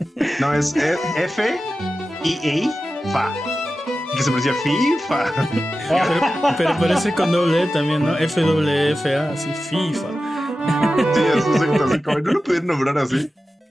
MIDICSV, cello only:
0, 0, Header, 1, 2, 480
1, 0, Start_track
1, 0, Key_signature, 2, "major"
1, 0, Tempo, 421053
1, 595, Time_signature, 3, 2, 24, 8
1, 2510, Tempo, 414365
1, 8750, Tempo, 427655
1, 13627, End_track
2, 0, Start_track
2, 0, Title_t, "Cello"
2, 0, Program_c, 0, 42
2, 597, Note_on_c, 0, 38, 46
2, 978, Note_off_c, 0, 38, 0
2, 2043, Note_on_c, 0, 42, 49
2, 2416, Note_off_c, 0, 42, 0
2, 3479, Note_on_c, 0, 43, 53
2, 3854, Note_off_c, 0, 43, 0
2, 4919, Note_on_c, 0, 47, 58
2, 5293, Note_off_c, 0, 47, 0
2, 6354, Note_on_c, 0, 45, 61
2, 6733, Note_off_c, 0, 45, 0
2, 7800, Note_on_c, 0, 42, 63
2, 8171, Note_off_c, 0, 42, 0
2, 9226, Note_on_c, 0, 47, 62
2, 9597, Note_off_c, 0, 47, 0
2, 9696, Note_on_c, 0, 43, 56
2, 10074, Note_off_c, 0, 43, 0
2, 10179, Note_on_c, 0, 45, 47
2, 10562, Note_off_c, 0, 45, 0
2, 10663, Note_on_c, 0, 50, 49
2, 11054, Note_off_c, 0, 50, 0
2, 12133, Note_on_c, 0, 50, 49
2, 12557, Note_off_c, 0, 50, 0
2, 12611, Note_on_c, 0, 50, 50
2, 13025, Note_off_c, 0, 50, 0
2, 13081, Note_on_c, 0, 50, 45
2, 13494, Note_off_c, 0, 50, 0
2, 13550, Note_on_c, 0, 42, 51
2, 13627, Note_off_c, 0, 42, 0
2, 13627, End_track
0, 0, End_of_file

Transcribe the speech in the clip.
No, es F, I, A, FA. Y que se pronuncia FIFA. Pero, pero parece con doble E también, ¿no? FWFA, así, FIFA. Sí, así, exacto. Así como, ¿no lo pudieron nombrar así?